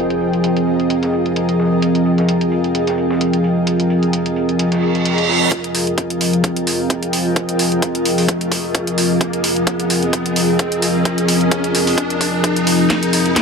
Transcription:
Already playing: F3 C4 F4 G#4 A#4 D#5 G5
0.10 closed hi-hat
0.21 closed hi-hat
0.33 closed hi-hat
0.44 closed hi-hat
0.57 closed hi-hat
0.67 closed hi-hat
0.80 closed hi-hat
0.90 closed hi-hat
1.03 snare, closed hi-hat
1.13 closed hi-hat
1.26 closed hi-hat
1.36 closed hi-hat
1.49 closed hi-hat
1.59 snare, closed hi-hat
1.82 closed hi-hat
1.95 closed hi-hat
2.06 closed hi-hat
2.18 snare, closed hi-hat
2.29 closed hi-hat
2.41 closed hi-hat
2.52 closed hi-hat
2.64 closed hi-hat
2.75 closed hi-hat
2.87 snare, closed hi-hat
2.98 closed hi-hat
3.10 snare
3.21 closed hi-hat
3.33 closed hi-hat
3.44 closed hi-hat
3.67 closed hi-hat
3.80 closed hi-hat
3.90 closed hi-hat
4.03 closed hi-hat
4.13 closed hi-hat
4.26 closed hi-hat
4.36 closed hi-hat
4.49 closed hi-hat
4.59 closed hi-hat, reverse cymbal
4.72 snare, closed hi-hat
4.83 closed hi-hat
4.95 closed hi-hat
5.05 closed hi-hat
5.18 closed hi-hat
5.29 snare, closed hi-hat
5.51 F3 C4 G#4 G5, kick, closed hi-hat, riser
5.62 A#4, closed hi-hat
5.75 open hi-hat
5.81 D#5
5.87 closed hi-hat
5.98 kick, closed hi-hat
6.10 closed hi-hat
6.21 open hi-hat
6.33 closed hi-hat
6.44 kick, closed hi-hat
6.56 closed hi-hat
6.67 open hi-hat
6.86 G#4, kick, closed hi-hat
7.03 closed hi-hat
7.13 open hi-hat
7.36 kick, closed hi-hat
7.49 closed hi-hat
7.59 open hi-hat
7.72 closed hi-hat
7.82 kick, closed hi-hat
7.95 closed hi-hat
8.05 open hi-hat
8.18 open hi-hat
8.28 kick, closed hi-hat
8.41 closed hi-hat
8.52 kick, open hi-hat
8.75 kick, closed hi-hat
8.87 closed hi-hat
8.98 open hi-hat
9.21 kick, closed hi-hat
9.33 closed hi-hat
9.44 open hi-hat
9.56 closed hi-hat
9.67 kick, closed hi-hat
9.80 closed hi-hat
9.90 open hi-hat
10.03 closed hi-hat
10.13 kick, closed hi-hat
10.26 closed hi-hat
10.36 open hi-hat
10.59 kick, closed hi-hat
10.72 closed hi-hat
10.82 open hi-hat
11.05 kick, closed hi-hat
11.18 closed hi-hat
11.28 open hi-hat
11.41 closed hi-hat
11.51 kick, closed hi-hat
11.64 closed hi-hat
11.75 open hi-hat
11.87 open hi-hat
11.98 kick, closed hi-hat
12.10 closed hi-hat
12.21 kick, open hi-hat
12.44 kick, closed hi-hat
12.56 closed hi-hat
12.67 open hi-hat
12.90 C6, kick, snare, closed hi-hat
13.03 closed hi-hat
13.13 open hi-hat
13.26 closed hi-hat
13.36 kick, snare, closed hi-hat

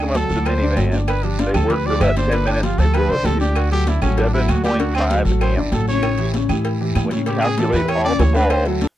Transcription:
Already playing: D2
0.00 high conga
0.14 F#3 F#4 A4, cowbell, high conga, short guiro
0.30 D2 F#3 F#4 A4, high conga, short guiro
0.45 C5, cowbell, high conga, low agogo, long guiro, claves
0.61 D3 D4 D5, high conga
0.76 G1 F#3 F#4 A4, cowbell, high conga, low agogo, short guiro
0.92 D3 D4 D5, high conga, short guiro
1.07 B4, cowbell, high conga, low agogo, long guiro, claves
1.23 F3 D4 F4 G4, high conga, low agogo
1.39 D3 D4 F4 D5, cowbell, high conga, short guiro
1.54 D2 F3 F4 G4 A4, high conga, low conga, low agogo, short guiro, claves
1.70 B4, cowbell, high conga, low conga, low agogo, long guiro
1.85 F3 F4 G4 D5, high conga
2.00 G1 E5, cowbell, high conga, low agogo, short guiro, claves
2.16 D3 D4 C5 D5, cowbell, high conga, short guiro
2.31 D3 D4 B4 D5, cowbell, low agogo, long guiro
2.47 D4, high conga, low agogo, claves
2.63 F3 F4 G4, cowbell, high conga, short guiro
2.78 D2 F3 F4 G4 A4, high conga, short guiro
2.94 B4, cowbell, high conga, low agogo, long guiro, claves
3.09 C2 D3 D4 C5 D5, high conga
3.24 D2 F3 F4 G4 A4, cowbell, high conga, low agogo, short guiro
3.40 D3 D4 G4 D5, short guiro
3.55 F#4, cowbell, high conga, low agogo, long guiro, claves
3.71 F#3 F#4 G4 A4, high conga, low agogo
3.86 D3 D4 E4 D5, cowbell, high conga, short guiro
4.02 A1 F#3 C#4 F#4 A4, high conga, low conga, low agogo, short guiro, claves
4.17 D4, cowbell, high conga, low agogo, long guiro
4.33 F#3 E4 F#4 A4, high conga
4.48 D2 F#4, cowbell, high conga, low agogo, short guiro, claves
4.64 D3 D4 G4 D5, cowbell, high conga, short guiro
4.79 D3 D4 F#4 D5, cowbell, high conga, low agogo, long guiro
4.95 C4, high conga, low agogo, claves
5.10 F#3 F#4 A4, cowbell, high conga, short guiro
5.25 A1 F#3 F#4 A4, high conga, short guiro
5.41 C5, cowbell, high conga, low agogo, long guiro, claves
5.56 G1 D3 D4 E4 D5, high conga
5.72 A1 F#3 F#4 A4, cowbell, high conga, low agogo, short guiro
5.88 C#3 C#4 C#5, short guiro
6.03 cowbell, low agogo, long guiro, claves
6.18 E3 E4 G4, high conga, low agogo
6.34 C#3 C#4 C#5, cowbell, high conga, short guiro
6.49 A2 E3 E4 G4, high conga, low conga, low agogo, short guiro, claves
6.65 cowbell, high conga, low agogo, long guiro
6.80 E3 E4 G4, high conga
6.95 A2, cowbell, high conga, low timbale, low agogo, short guiro, claves
7.11 C#3 C#4 C#5, cowbell, high conga, short guiro
7.26 C#3 C#4 G4 C#5, cowbell, high conga, low agogo, long guiro
7.42 G#4, high conga, low agogo, claves
7.57 E3 E4 G4 A4, cowbell, high conga, short guiro
7.72 E2 E3 E4 G4 B4, high conga, short guiro
7.88 C#5, cowbell, high conga, low agogo, long guiro, claves
8.04 C#3 C#4 C#5 D5, high conga
8.19 D2 E3 E4 G4 C#5, cowbell, high conga, low timbale, low agogo, short guiro
8.35 D3 D4 B4 D5, short guiro
8.50 C5, cowbell, high conga, low agogo, long guiro, claves
8.66 F#3 E4 F#4 A4, high conga, low agogo
8.81 D3 D4 A4 D5, cowbell, high conga, short guiro

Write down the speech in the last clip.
them up to the minivan. They work for about 10 minutes, and they blow a fuse. 7.5 amp fuse. When you calculate all the bulbs,